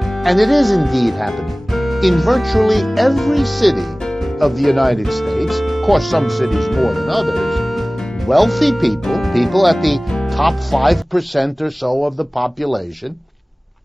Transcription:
Already playing: B3 F4 G4
0.01 G1 G3, kick, snare
0.22 snare
0.43 cross-stick, snare
0.64 B3 F4, kick, snare
0.85 D2 D3, kick, snare
1.06 D2, cross-stick, snare
1.27 B3 F4 G#4, snare
1.48 G1, kick, snare
1.68 C2 C3 G3 A#3 E4 A#4, kick, cross-stick, snare
1.90 snare
2.10 G3 A#3 E4 E5, snare
2.28 G5
2.32 G4, kick, cross-stick, snare
2.53 G2, kick, snare
2.74 G2 G3 A#3 E4, snare
2.95 E4, cross-stick, snare
3.16 A1 C4 F4 A#4, kick, snare
3.37 G1 G3 G4, kick, snare
3.58 snare
3.79 cross-stick, snare
4.00 C4 F4 A#4, kick, snare
4.21 D2 D3 G4, kick, snare
4.41 D2, cross-stick, snare
4.63 C4 F4 A#4, snare
4.84 C2, kick, snare
5.05 D2 D3 A3 C4 F4 A4, kick, cross-stick, snare
5.26 snare
5.47 A3 C4 F4 A4, snare
5.67 kick, cross-stick, snare
5.89 A1 A2 F4, kick, snare
6.09 A1 A3 C4 F4 A4, snare
6.30 cross-stick, snare
6.51 D2 G3 D4 F4, kick, snare
6.55 A4
6.72 D#2 D#3 A#4, kick, snare
6.76 A#4
6.93 A#4, snare
7.13 cross-stick, snare
7.35 G3 D4 F4 G4, kick, snare
7.51 A#4
7.55 A#1 A#2, kick, snare
7.76 A#1, cross-stick, snare
7.97 G3 D4 F4, snare
8.19 D#2 C5, kick, snare
8.39 A#1 A#2 G3 C4 D4 A#4, kick, cross-stick, snare
8.61 snare
8.81 snare
9.02 G3 C4 D4 G4, kick, cross-stick, snare
9.23 F2 F3, kick, snare
9.44 F2 D5, snare
9.49 F4
9.61 F5, cross-stick, snare
9.66 G3 C4 D4 F4
9.76 G5
9.86 A#1, kick, snare
10.07 C2 C3 G3 A#3 E4, kick, snare
10.12 G4
10.28 snare
10.49 cross-stick, snare
10.70 G3 A#3 E4 E5, kick, snare
10.91 G2, kick, snare

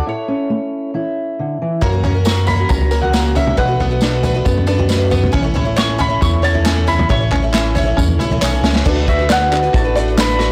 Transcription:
Already playing: A4
0.06 A2 E4 C#5
0.28 C#4
0.50 A3
0.94 E3 E4
1.39 D3
1.62 E3
1.81 F#2 F#3 A#3 C#4 F#4 A#4, kick, floor tom
1.92 C#4 F#4 A#4
2.03 F#2 A#3 C#4 F#4 A#4, floor tom
2.14 C#4 F#4 A#4
2.25 F#3 A#3 C#4 F#4 A#4 C#6, snare, tambourine
2.47 A#3 C#4 F#4 A#4 B5, floor tom, tambourine
2.59 C#4 F#4 A#4
2.69 C#2 C#4 A#5, kick, floor tom, tambourine
2.81 floor tom
2.91 A#3 C#4 F#4 A#4, tambourine
3.02 C#4 F#4 A#4 F#5, floor tom
3.13 F#3 A#3 C#4 F#4 A#4, snare, tambourine
3.35 A#3 C#4 F#4 A#4 E5, floor tom, tambourine
3.47 floor tom, mid tom
3.57 B1 B2 F#3 A3 D4 F#4 B4 F#5, kick, floor tom
3.68 A3 D4 F#4 B4
3.80 B1 A3 B3 D4 F#4 B4, floor tom
3.90 A3 D4 F#4 B4
4.01 B2 F#3 A3 D4 F#4 B4, snare, tambourine
4.23 A3 D4 F#4 B4, floor tom, tambourine
4.34 A3 D4 F#4 B4
4.45 F#2 B3, kick, floor tom, tambourine
4.57 floor tom
4.67 A3 D4 F#4 B4, tambourine
4.78 A3 D4 F#4 B4, floor tom
4.89 B2 F#3 A3 D4 F#4 B4, snare, tambourine
5.10 A3 B3 D4 F#4 B4, floor tom, tambourine
5.23 floor tom, mid tom
5.32 A1 A2 E3 A3 C#4 E4 C#5, kick, floor tom
5.42 A3 C#4 E4 C#5
5.54 A1 A3 C#4 E4 C#5, floor tom
5.65 A3 C#4 E4 C#5
5.76 A2 E3 A3 C#4 E4 C#5 C#6, snare, clap, tambourine
5.98 A3 C#4 E4 C#5 B5, floor tom, tambourine
6.08 A3 C#4 E4 C#5
6.21 E2 E4 C#6, kick, floor tom, tambourine
6.33 floor tom
6.42 A3 C#4 E4 C#5 A5, tambourine
6.53 A3 C#4 E4 C#5, floor tom
6.65 A2 E3 A3 C#4 E4 C#5, snare, clap, tambourine
6.87 A3 C#4 E4 C#5 B5, floor tom, tambourine
6.99 floor tom, mid tom
7.09 A1 A2 E3 A3 C#4 E4 C#5 C#6, kick, floor tom, tambourine
7.20 A3 C#4 E4 C#5
7.31 A1 A3 C#4 E4 C#5, clap, floor tom, tambourine
7.42 A3 C#4 E4 C#5
7.53 A2 E3 A3 C#4 E4 C#5, snare, clap, tambourine
7.75 A3 C#4 E4 C#5, floor tom, tambourine
7.85 A3 C#4 E4 C#5
7.97 E2 C#4, kick, floor tom, tambourine
8.09 floor tom
8.19 A1 A3 C#4 E4 C#5, mid tom, tambourine
8.31 A3 C#4 E4 C#5, floor tom
8.41 B1 A2 E3 A3 C#4 E4 C#5, snare, clap, tambourine
8.63 C#2 A3 C#4 E4 C#5, snare, tambourine
8.75 snare
8.85 D2 D3 A3 D4 F#4 B4 D5, kick, crash
9.07 A3 D4 F#4 B4 D5 E5, kick, closed hi-hat
9.18 D4 F#4 B4, closed hi-hat
9.29 D3 A3 D4 F#4 B4 D5 F#5, snare, clap, closed hi-hat, tambourine
9.52 A3 D4 F#4 B4 D5, clap, closed hi-hat
9.63 D4 F#4 B4, closed hi-hat
9.73 A1 A3 D4 F#4 B4 D5 A5, kick, closed hi-hat
9.84 D4 F#4 B4
9.95 A3 D4 F#4 B4 D5, closed hi-hat
10.08 closed hi-hat
10.17 D3 A3 D4 F#4 B4 D5 B5, snare, clap, closed hi-hat, tambourine
10.29 closed hi-hat
10.39 A3 D4 F#4 B4 D5, snare, closed hi-hat

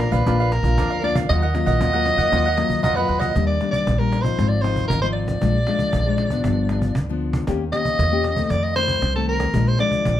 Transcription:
Already playing: F2 F4 A#4 D5 F5
0.00 A#4, cajon slap
0.11 A#1 A#3 D4 F4 A#4 B4 D5 F5, cajon bass
0.26 A#1 A#2 A#3 D4 F4 A#4 D5 F5, cajon bass, cajon slap
0.40 A#4 D5 F5
0.52 A#4, muted cavaquinho stroke, cajon slap
0.63 A#1 A#3 D4 F4, cajon bass
0.78 D2 F2 D4 A#4 D5 F5, cajon bass, cajon slap
0.90 A#4 D5 F5
1.03 A#3 D4 F4 A#4 D5 F5, cajon slap
1.15 A#4 D5 F5, cajon bass, cajon slap
1.28 D#2 D#3 F#3 A#3 F4 A#4 D#5 F#5, cajon bass, cajon slap
1.42 A#4 D#5 F#5, cajon slap
1.54 F#3 A#3 F4, muted cavaquinho stroke, cajon slap
1.66 A#1 A#4 D#5 F#5, cajon bass
1.80 D#2 A#2 F4 A#4 D#5 F#5, cajon bass, cajon slap
1.93 F#3 A#3 F4 A#4 D#5 F#5, cajon slap
2.06 cajon slap
2.17 D#2 A#4 D#5 F#5, cajon bass
2.32 D#2 D#3 F#3 A#3 F4 A#4 D#5 F#5, cajon bass, cajon slap
2.46 A#4 D#5 F#5
2.57 F#3 A#3 F4, muted cavaquinho stroke, cajon slap
2.68 D#2, cajon bass
2.83 F2 A#2 F4 A#4 D#5 F#5, cajon bass, cajon slap
2.96 F#3 A#3 F4 A#4 B4 D#5 F#5
3.07 D#2 F4 A#4 D#5 F#5, cajon slap
3.20 A#4 D#5 F#5, cajon bass, cajon slap
3.35 D#2 D#3 G3 A#3 D4, cajon bass, cajon slap
3.47 D5
3.60 G3 A#3 D4, cajon slap
3.71 D5, cajon bass
3.87 A#1 A#2, cajon bass, cajon slap
3.99 G3 A#3 D4 A#4
4.12 cajon slap
4.22 F3 C4 D#4 C5, cajon bass
4.38 G#1 G#2, cajon bass, cajon slap
4.48 D5
4.61 F3 C4 D#4 C5, cajon slap
4.76 cajon bass
4.88 G#1 D#3 A#4, cajon bass, cajon slap
5.02 F3 C4 D#4 C5
5.13 D5, cajon slap
5.28 cajon bass, cajon slap
5.41 A#1 A#2 F3 G#3 D4, cajon bass, cajon slap
5.67 F3 G#3 D4, cajon slap
5.79 cajon bass
5.93 A#1 F2, cajon bass, cajon slap
6.06 F3 G#3 D4
6.18 cajon slap
6.30 F3 B3 D4, cajon bass
6.44 G1 G2, cajon bass, cajon slap
6.69 F3 B3 D4, cajon slap
6.82 cajon bass
6.95 D2 D3, cajon bass, cajon slap
7.09 F3 B3 D4
7.21 cajon slap
7.33 cajon bass, cajon slap
7.47 D#2 D#3 A#3 C#4 G4, cajon bass, cajon slap
7.72 A#3 C#4 G4 D#5, cajon slap
7.85 cajon bass
7.98 E2 A#2, cajon bass, cajon slap
8.12 A#3 C#4 G4
8.24 cajon slap
8.36 D#3 A3 C4, cajon bass
8.50 F2 D5, cajon bass, cajon slap
8.64 D#5
8.76 D#3 A3 C4 C5, cajon slap
8.88 cajon bass
9.02 C2 C3, cajon bass, cajon slap
9.15 D#3 A3 C4 A4
9.28 A#4, cajon slap
9.40 cajon bass, cajon slap
9.53 A#1 A#2 F3 G#3 D4, cajon bass, cajon slap
9.68 C5
9.79 F3 G#3 D4 D5, cajon slap
9.91 cajon bass
10.05 A#1 F2, cajon bass, cajon slap

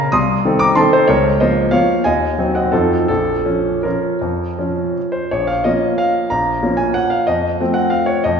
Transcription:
Already playing: A#4 F5 A#5
0.12 C2 C6 D#6
0.45 D#3 C4 A4
0.59 A#5 D6
0.75 D#3 C4 A4 A5 C6
0.93 A4 C5
1.08 C#2 A#4 C#5
1.40 F3 A#3 F4 C5 D#5
1.71 F3 A#3 F4 C#5 F5
2.04 D#2 D#5 G#5
2.38 F#3 C4 D#4
2.55 D#5 F#5
2.72 F2 F3 C4 D#4 F4 A4
3.08 A#1 F4 A4
3.45 F3 C#4
3.83 F3 C#4 F4 A#4
4.21 F2
4.59 F3 C#4
5.12 C5
5.31 A#1 C#5
5.47 F5
5.64 F3 A#3 C#4 D#5
5.98 F5
6.30 A#1 A#5
6.63 F3 A#3 C#4
6.77 G#5
6.94 F#5
7.10 F5
7.27 F2 D#5
7.61 F3 A3 C4
7.74 F#5
7.90 F5
8.06 C#5
8.24 F2 D#5

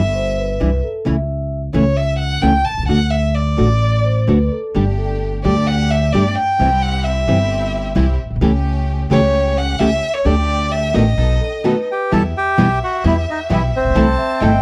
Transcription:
Already playing: G1 E5
0.15 C5
0.38 B4
0.60 C2 C3 E3 G3 D4 E4
0.83 A4
1.05 C#2 C#3 E3 A3 C#4 E4 E5
1.73 C#2 C#3 E3 A3 C#4 E4 C#5
1.97 E5
2.19 F#5
2.41 C#2 C#3 E3 A3 C#4 E4 G5
2.65 A5
2.72 B1
2.78 C2
2.83 C#2
2.88 D2 D3 A3 D4 F#4 F#5
3.11 E5
3.34 D5
3.57 A1 D3 A3 D4 F#4
3.82 D5
4.04 C5
4.27 D2 D3 A3 D4 F#4 B4
4.52 A4
4.75 G1 D3 G3 A3 D4 G4
4.98 A4
5.44 D2 D3 G3 A3 D4 G4 D5
5.67 F#5
5.90 E5
6.13 G1 D3 G3 A3 D4 G4 D5
6.36 G5
6.59 C2 C3 E3 G3 C4 E4 G4
6.82 F#5
7.04 E5
7.27 G1 C3 E3 G3 C4 E4 G4
7.95 C2 C3 E3 G3 C4 E4 G4
8.25 A#1
8.30 B1
8.36 C2
8.41 C#2 C#3 E3 A3 C#4 G4
9.10 C#2 C#3 E3 A3 C#4 G4 C#5
9.57 F#5
9.79 C#2 C#3 E3 A3 C#4 G4 E5
10.14 C#5
10.24 D2 D3 A3 D4 G4 D5
10.72 E5
10.93 A1 B2 D#3 A3 B3 D4 F#4 G4 D#5
11.17 B1 B3 D#4 A4
11.40 A4
11.64 B2 D#3 A3 B3 D#4 F#4 A4 B4
11.91 G4 G5
12.12 E2 B2 E3 G3 B3 E4 G4 A4 E5 A5
12.37 G4 G5
12.58 B1 B2 E3 G3 B3 E4 G4
12.84 F#4 F#5
13.04 E2 B2 E3 G3 B3 E4 G4 E5
13.30 D#4 D#5
13.50 B1 B2 E3 G3 B3 E4 G4 E5
13.76 A1 C4 C5
13.84 A#1
13.90 B1
13.95 C2 C3 E3 A3 C4 E4 A4 A5
14.18 E5
14.40 G1 C3 E3 A3 C4 E4 A4 D#5 G5
14.52 E5

